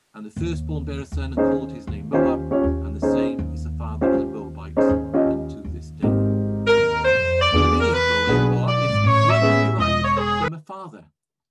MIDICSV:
0, 0, Header, 1, 4, 480
1, 0, Start_track
1, 0, Tempo, 376648
1, 1918, Time_signature, 4, 2, 24, 8
1, 13357, End_track
2, 0, Start_track
2, 0, Title_t, "Saxophone section"
2, 0, Program_c, 0, 65
2, 8503, Note_on_c, 0, 70, 79
2, 8932, Note_off_c, 0, 70, 0
2, 8982, Note_on_c, 0, 72, 80
2, 9411, Note_off_c, 0, 72, 0
2, 9450, Note_on_c, 0, 74, 87
2, 9884, Note_off_c, 0, 74, 0
2, 9944, Note_on_c, 0, 70, 84
2, 10099, Note_off_c, 0, 70, 0
2, 10105, Note_on_c, 0, 71, 91
2, 10824, Note_off_c, 0, 71, 0
2, 11065, Note_on_c, 0, 74, 86
2, 11498, Note_off_c, 0, 74, 0
2, 11540, Note_on_c, 0, 73, 97
2, 11832, Note_off_c, 0, 73, 0
2, 11846, Note_on_c, 0, 76, 102
2, 12312, Note_off_c, 0, 76, 0
2, 12491, Note_on_c, 0, 75, 92
2, 12766, Note_off_c, 0, 75, 0
2, 12792, Note_on_c, 0, 73, 79
2, 12949, Note_off_c, 0, 73, 0
2, 12974, Note_on_c, 0, 68, 79
2, 13268, Note_off_c, 0, 68, 0
2, 13284, Note_on_c, 0, 71, 80
2, 13357, Note_off_c, 0, 71, 0
2, 13357, End_track
3, 0, Start_track
3, 0, Title_t, "Upright piano"
3, 0, Program_c, 1, 0
3, 1744, Note_on_c, 1, 61, 49
3, 1750, Note_on_c, 1, 63, 46
3, 1759, Note_on_c, 1, 68, 45
3, 1768, Note_on_c, 1, 72, 56
3, 1902, Note_off_c, 1, 61, 0
3, 1905, Note_off_c, 1, 63, 0
3, 1909, Note_off_c, 1, 68, 0
3, 1914, Note_off_c, 1, 72, 0
3, 2715, Note_on_c, 1, 61, 61
3, 2722, Note_on_c, 1, 65, 53
3, 2730, Note_on_c, 1, 67, 56
3, 2737, Note_on_c, 1, 72, 67
3, 2868, Note_off_c, 1, 61, 0
3, 2872, Note_off_c, 1, 65, 0
3, 2876, Note_off_c, 1, 67, 0
3, 2879, Note_off_c, 1, 72, 0
3, 3196, Note_on_c, 1, 61, 46
3, 3204, Note_on_c, 1, 65, 44
3, 3207, Note_on_c, 1, 67, 45
3, 3211, Note_on_c, 1, 73, 51
3, 3349, Note_off_c, 1, 61, 0
3, 3353, Note_off_c, 1, 65, 0
3, 3354, Note_off_c, 1, 67, 0
3, 3357, Note_off_c, 1, 73, 0
3, 3850, Note_on_c, 1, 61, 46
3, 3856, Note_on_c, 1, 63, 43
3, 3862, Note_on_c, 1, 68, 42
3, 3865, Note_on_c, 1, 72, 50
3, 4121, Note_off_c, 1, 61, 0
3, 4124, Note_off_c, 1, 63, 0
3, 4127, Note_off_c, 1, 68, 0
3, 4128, Note_off_c, 1, 72, 0
3, 5113, Note_on_c, 1, 61, 48
3, 5118, Note_on_c, 1, 65, 47
3, 5121, Note_on_c, 1, 67, 50
3, 5133, Note_on_c, 1, 72, 59
3, 5269, Note_off_c, 1, 61, 0
3, 5271, Note_off_c, 1, 65, 0
3, 5273, Note_off_c, 1, 67, 0
3, 5279, Note_off_c, 1, 72, 0
3, 6074, Note_on_c, 1, 61, 57
3, 6076, Note_on_c, 1, 63, 51
3, 6087, Note_on_c, 1, 68, 52
3, 6094, Note_on_c, 1, 72, 59
3, 6229, Note_off_c, 1, 61, 0
3, 6231, Note_off_c, 1, 63, 0
3, 6236, Note_off_c, 1, 68, 0
3, 6240, Note_off_c, 1, 72, 0
3, 6543, Note_on_c, 1, 61, 52
3, 6547, Note_on_c, 1, 65, 48
3, 6552, Note_on_c, 1, 67, 49
3, 6561, Note_on_c, 1, 75, 57
3, 6704, Note_off_c, 1, 61, 0
3, 6706, Note_off_c, 1, 65, 0
3, 6709, Note_off_c, 1, 67, 0
3, 6713, Note_off_c, 1, 75, 0
3, 7685, Note_on_c, 1, 60, 42
3, 7691, Note_on_c, 1, 63, 39
3, 7701, Note_on_c, 1, 67, 41
3, 7705, Note_on_c, 1, 70, 45
3, 9017, Note_off_c, 1, 60, 0
3, 9020, Note_off_c, 1, 63, 0
3, 9025, Note_off_c, 1, 67, 0
3, 9027, Note_off_c, 1, 70, 0
3, 9599, Note_on_c, 1, 59, 45
3, 9606, Note_on_c, 1, 62, 45
3, 9612, Note_on_c, 1, 66, 44
3, 9618, Note_on_c, 1, 68, 51
3, 9873, Note_off_c, 1, 59, 0
3, 9877, Note_off_c, 1, 62, 0
3, 9880, Note_off_c, 1, 66, 0
3, 9883, Note_off_c, 1, 68, 0
3, 10554, Note_on_c, 1, 59, 51
3, 10560, Note_on_c, 1, 62, 47
3, 10560, Note_on_c, 1, 66, 45
3, 10569, Note_on_c, 1, 68, 55
3, 10830, Note_off_c, 1, 59, 0
3, 10833, Note_off_c, 1, 62, 0
3, 10833, Note_off_c, 1, 66, 0
3, 10837, Note_off_c, 1, 68, 0
3, 11998, Note_on_c, 1, 59, 48
3, 12002, Note_on_c, 1, 61, 48
3, 12003, Note_on_c, 1, 64, 44
3, 12013, Note_on_c, 1, 68, 54
3, 12270, Note_off_c, 1, 59, 0
3, 12272, Note_off_c, 1, 61, 0
3, 12273, Note_off_c, 1, 64, 0
3, 12278, Note_off_c, 1, 68, 0
3, 13357, End_track
4, 0, Start_track
4, 0, Title_t, "Upright bass"
4, 0, Program_c, 2, 32
4, 464, Note_on_c, 2, 39, 69
4, 1240, Note_off_c, 2, 39, 0
4, 1423, Note_on_c, 2, 39, 68
4, 2201, Note_off_c, 2, 39, 0
4, 2387, Note_on_c, 2, 39, 76
4, 3164, Note_off_c, 2, 39, 0
4, 3355, Note_on_c, 2, 39, 65
4, 4129, Note_off_c, 2, 39, 0
4, 4315, Note_on_c, 2, 39, 78
4, 5089, Note_off_c, 2, 39, 0
4, 5283, Note_on_c, 2, 39, 71
4, 6053, Note_off_c, 2, 39, 0
4, 6234, Note_on_c, 2, 39, 74
4, 7008, Note_off_c, 2, 39, 0
4, 7195, Note_on_c, 2, 39, 64
4, 7645, Note_off_c, 2, 39, 0
4, 7675, Note_on_c, 2, 32, 75
4, 8590, Note_off_c, 2, 32, 0
4, 8632, Note_on_c, 2, 39, 76
4, 9082, Note_off_c, 2, 39, 0
4, 9111, Note_on_c, 2, 41, 70
4, 9561, Note_off_c, 2, 41, 0
4, 9586, Note_on_c, 2, 40, 77
4, 10503, Note_off_c, 2, 40, 0
4, 10541, Note_on_c, 2, 35, 80
4, 11282, Note_off_c, 2, 35, 0
4, 11333, Note_on_c, 2, 32, 61
4, 11500, Note_off_c, 2, 32, 0
4, 11515, Note_on_c, 2, 33, 80
4, 12426, Note_off_c, 2, 33, 0
4, 12467, Note_on_c, 2, 28, 81
4, 13357, Note_off_c, 2, 28, 0
4, 13357, End_track
0, 0, End_of_file